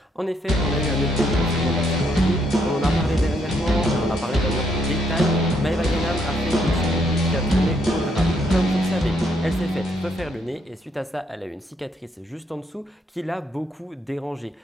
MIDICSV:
0, 0, Header, 1, 4, 480
1, 0, Start_track
1, 0, Key_signature, 4, "minor"
1, 0, Tempo, 667408
1, 360, Time_signature, 4, 2, 24, 8
1, 8985, End_track
2, 0, Start_track
2, 0, Title_t, "Distorted electric guitar"
2, 0, Program_c, 0, 30
2, 358, Note_on_c, 0, 37, 101
2, 953, Note_off_c, 0, 37, 0
2, 959, Note_on_c, 0, 40, 90
2, 1434, Note_off_c, 0, 40, 0
2, 1441, Note_on_c, 0, 37, 79
2, 1550, Note_off_c, 0, 37, 0
2, 1553, Note_on_c, 0, 42, 110
2, 1668, Note_off_c, 0, 42, 0
2, 1670, Note_on_c, 0, 37, 76
2, 1869, Note_off_c, 0, 37, 0
2, 2040, Note_on_c, 0, 40, 107
2, 2154, Note_off_c, 0, 40, 0
2, 2162, Note_on_c, 0, 37, 76
2, 2355, Note_off_c, 0, 37, 0
2, 2511, Note_on_c, 0, 37, 75
2, 2627, Note_off_c, 0, 37, 0
2, 2630, Note_on_c, 0, 44, 108
2, 2749, Note_off_c, 0, 44, 0
2, 2759, Note_on_c, 0, 37, 80
2, 2953, Note_off_c, 0, 37, 0
2, 3111, Note_on_c, 0, 37, 97
2, 3709, Note_off_c, 0, 37, 0
2, 3726, Note_on_c, 0, 40, 103
2, 3956, Note_off_c, 0, 40, 0
2, 3962, Note_on_c, 0, 37, 76
2, 4153, Note_off_c, 0, 37, 0
2, 4201, Note_on_c, 0, 37, 101
2, 4791, Note_off_c, 0, 37, 0
2, 4794, Note_on_c, 0, 40, 102
2, 5269, Note_off_c, 0, 40, 0
2, 5275, Note_on_c, 0, 37, 81
2, 5397, Note_off_c, 0, 37, 0
2, 5402, Note_on_c, 0, 42, 108
2, 5509, Note_off_c, 0, 42, 0
2, 5512, Note_on_c, 0, 37, 70
2, 5707, Note_off_c, 0, 37, 0
2, 5873, Note_on_c, 0, 40, 105
2, 5986, Note_off_c, 0, 40, 0
2, 5989, Note_on_c, 0, 37, 75
2, 6111, Note_off_c, 0, 37, 0
2, 6114, Note_on_c, 0, 42, 109
2, 6469, Note_off_c, 0, 42, 0
2, 6476, Note_on_c, 0, 40, 104
2, 6826, Note_off_c, 0, 40, 0
2, 6829, Note_on_c, 0, 42, 102
2, 7307, Note_off_c, 0, 42, 0
2, 7318, Note_on_c, 0, 40, 106
2, 7431, Note_off_c, 0, 40, 0
2, 7439, Note_on_c, 0, 44, 101
2, 7552, Note_off_c, 0, 44, 0
2, 7552, Note_on_c, 0, 43, 98
2, 8029, Note_off_c, 0, 43, 0
2, 8985, End_track
3, 0, Start_track
3, 0, Title_t, "Fingered electric bass"
3, 0, Program_c, 1, 33
3, 357, Note_on_c, 1, 25, 102
3, 932, Note_off_c, 1, 25, 0
3, 956, Note_on_c, 1, 28, 101
3, 1411, Note_off_c, 1, 28, 0
3, 1442, Note_on_c, 1, 25, 82
3, 1554, Note_off_c, 1, 25, 0
3, 1565, Note_on_c, 1, 30, 92
3, 1676, Note_off_c, 1, 30, 0
3, 1683, Note_on_c, 1, 25, 77
3, 1906, Note_off_c, 1, 25, 0
3, 2046, Note_on_c, 1, 28, 93
3, 2156, Note_off_c, 1, 28, 0
3, 2166, Note_on_c, 1, 25, 74
3, 2388, Note_off_c, 1, 25, 0
3, 2520, Note_on_c, 1, 25, 75
3, 2633, Note_off_c, 1, 25, 0
3, 2644, Note_on_c, 1, 32, 90
3, 2755, Note_off_c, 1, 32, 0
3, 2764, Note_on_c, 1, 25, 91
3, 2987, Note_off_c, 1, 25, 0
3, 3123, Note_on_c, 1, 25, 98
3, 3693, Note_off_c, 1, 25, 0
3, 3730, Note_on_c, 1, 28, 98
3, 3949, Note_off_c, 1, 28, 0
3, 3966, Note_on_c, 1, 25, 87
3, 4187, Note_off_c, 1, 25, 0
3, 4206, Note_on_c, 1, 25, 104
3, 4773, Note_off_c, 1, 25, 0
3, 4800, Note_on_c, 1, 28, 95
3, 5250, Note_off_c, 1, 28, 0
3, 5279, Note_on_c, 1, 25, 90
3, 5391, Note_off_c, 1, 25, 0
3, 5402, Note_on_c, 1, 30, 101
3, 5512, Note_off_c, 1, 30, 0
3, 5521, Note_on_c, 1, 25, 86
3, 5743, Note_off_c, 1, 25, 0
3, 5884, Note_on_c, 1, 28, 107
3, 5993, Note_off_c, 1, 28, 0
3, 6002, Note_on_c, 1, 25, 84
3, 6112, Note_off_c, 1, 25, 0
3, 6119, Note_on_c, 1, 30, 96
3, 6453, Note_off_c, 1, 30, 0
3, 6484, Note_on_c, 1, 28, 91
3, 6816, Note_off_c, 1, 28, 0
3, 6842, Note_on_c, 1, 30, 101
3, 7292, Note_off_c, 1, 30, 0
3, 7323, Note_on_c, 1, 28, 91
3, 7427, Note_off_c, 1, 28, 0
3, 7432, Note_on_c, 1, 32, 100
3, 7547, Note_off_c, 1, 32, 0
3, 7568, Note_on_c, 1, 31, 95
3, 8015, Note_off_c, 1, 31, 0
3, 8985, End_track
4, 0, Start_track
4, 0, Title_t, "Drums"
4, 354, Note_on_c, 9, 51, 93
4, 357, Note_on_c, 9, 36, 114
4, 426, Note_off_c, 9, 51, 0
4, 428, Note_off_c, 9, 36, 0
4, 597, Note_on_c, 9, 51, 80
4, 669, Note_off_c, 9, 51, 0
4, 836, Note_on_c, 9, 51, 108
4, 856, Note_on_c, 9, 38, 111
4, 908, Note_off_c, 9, 51, 0
4, 928, Note_off_c, 9, 38, 0
4, 960, Note_on_c, 9, 36, 110
4, 1032, Note_off_c, 9, 36, 0
4, 1081, Note_on_c, 9, 51, 75
4, 1153, Note_off_c, 9, 51, 0
4, 1318, Note_on_c, 9, 51, 113
4, 1390, Note_off_c, 9, 51, 0
4, 1562, Note_on_c, 9, 36, 106
4, 1562, Note_on_c, 9, 51, 81
4, 1634, Note_off_c, 9, 36, 0
4, 1634, Note_off_c, 9, 51, 0
4, 1801, Note_on_c, 9, 51, 103
4, 1821, Note_on_c, 9, 38, 110
4, 1873, Note_off_c, 9, 51, 0
4, 1893, Note_off_c, 9, 38, 0
4, 2042, Note_on_c, 9, 51, 77
4, 2043, Note_on_c, 9, 36, 101
4, 2114, Note_off_c, 9, 51, 0
4, 2115, Note_off_c, 9, 36, 0
4, 2185, Note_on_c, 9, 38, 33
4, 2257, Note_off_c, 9, 38, 0
4, 2284, Note_on_c, 9, 36, 102
4, 2284, Note_on_c, 9, 51, 99
4, 2356, Note_off_c, 9, 36, 0
4, 2356, Note_off_c, 9, 51, 0
4, 2525, Note_on_c, 9, 51, 74
4, 2597, Note_off_c, 9, 51, 0
4, 2644, Note_on_c, 9, 36, 113
4, 2716, Note_off_c, 9, 36, 0
4, 2756, Note_on_c, 9, 51, 99
4, 2776, Note_on_c, 9, 38, 107
4, 2828, Note_off_c, 9, 51, 0
4, 2848, Note_off_c, 9, 38, 0
4, 2997, Note_on_c, 9, 51, 77
4, 3069, Note_off_c, 9, 51, 0
4, 3125, Note_on_c, 9, 36, 105
4, 3197, Note_off_c, 9, 36, 0
4, 3244, Note_on_c, 9, 51, 91
4, 3316, Note_off_c, 9, 51, 0
4, 3480, Note_on_c, 9, 51, 75
4, 3552, Note_off_c, 9, 51, 0
4, 3718, Note_on_c, 9, 51, 103
4, 3738, Note_on_c, 9, 38, 116
4, 3790, Note_off_c, 9, 51, 0
4, 3810, Note_off_c, 9, 38, 0
4, 3956, Note_on_c, 9, 51, 67
4, 4028, Note_off_c, 9, 51, 0
4, 4099, Note_on_c, 9, 38, 30
4, 4171, Note_off_c, 9, 38, 0
4, 4201, Note_on_c, 9, 51, 100
4, 4204, Note_on_c, 9, 36, 103
4, 4273, Note_off_c, 9, 51, 0
4, 4275, Note_off_c, 9, 36, 0
4, 4440, Note_on_c, 9, 51, 69
4, 4512, Note_off_c, 9, 51, 0
4, 4677, Note_on_c, 9, 51, 100
4, 4697, Note_on_c, 9, 38, 116
4, 4749, Note_off_c, 9, 51, 0
4, 4769, Note_off_c, 9, 38, 0
4, 4801, Note_on_c, 9, 36, 102
4, 4873, Note_off_c, 9, 36, 0
4, 4916, Note_on_c, 9, 51, 74
4, 4988, Note_off_c, 9, 51, 0
4, 5158, Note_on_c, 9, 51, 96
4, 5230, Note_off_c, 9, 51, 0
4, 5403, Note_on_c, 9, 36, 116
4, 5403, Note_on_c, 9, 51, 79
4, 5474, Note_off_c, 9, 36, 0
4, 5475, Note_off_c, 9, 51, 0
4, 5639, Note_on_c, 9, 51, 107
4, 5659, Note_on_c, 9, 38, 108
4, 5711, Note_off_c, 9, 51, 0
4, 5731, Note_off_c, 9, 38, 0
4, 5882, Note_on_c, 9, 36, 94
4, 5882, Note_on_c, 9, 51, 75
4, 5953, Note_off_c, 9, 36, 0
4, 5954, Note_off_c, 9, 51, 0
4, 6025, Note_on_c, 9, 38, 30
4, 6097, Note_off_c, 9, 38, 0
4, 6120, Note_on_c, 9, 36, 112
4, 6120, Note_on_c, 9, 51, 103
4, 6192, Note_off_c, 9, 36, 0
4, 6192, Note_off_c, 9, 51, 0
4, 6360, Note_on_c, 9, 51, 71
4, 6432, Note_off_c, 9, 51, 0
4, 6482, Note_on_c, 9, 36, 108
4, 6554, Note_off_c, 9, 36, 0
4, 6607, Note_on_c, 9, 51, 107
4, 6627, Note_on_c, 9, 38, 116
4, 6678, Note_off_c, 9, 51, 0
4, 6699, Note_off_c, 9, 38, 0
4, 6843, Note_on_c, 9, 36, 113
4, 6846, Note_on_c, 9, 51, 74
4, 6915, Note_off_c, 9, 36, 0
4, 6918, Note_off_c, 9, 51, 0
4, 7083, Note_on_c, 9, 51, 96
4, 7155, Note_off_c, 9, 51, 0
4, 7323, Note_on_c, 9, 36, 111
4, 7323, Note_on_c, 9, 51, 72
4, 7394, Note_off_c, 9, 51, 0
4, 7395, Note_off_c, 9, 36, 0
4, 7568, Note_on_c, 9, 48, 66
4, 7640, Note_off_c, 9, 48, 0
4, 7707, Note_on_c, 9, 38, 63
4, 7779, Note_off_c, 9, 38, 0
4, 7802, Note_on_c, 9, 45, 85
4, 7874, Note_off_c, 9, 45, 0
4, 7948, Note_on_c, 9, 38, 89
4, 8020, Note_off_c, 9, 38, 0
4, 8985, End_track
0, 0, End_of_file